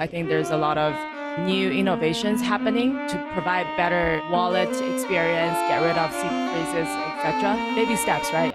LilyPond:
<<
  \new Staff \with { instrumentName = "Violin" } { \time 6/8 \key bes \mixolydian \tempo 4. = 56 r2. | r2. | r16 d''16 c''8 bes'8 a'8 g'8 f'8 | fis'8 g'8 a'8 bes'4. | }
  \new Staff \with { instrumentName = "Viola" } { \time 6/8 \key bes \mixolydian r16 g'16 f'8 ees'8 d'8 c'8 bes8 | b8 c'8 d'8 ees'4. | bes8 c'8 d'8 f'8. ees'16 d'16 c'16 | d'8. ees'16 d'16 c'16 bes16 c'16 d'16 ees'16 d'16 c'16 | }
>>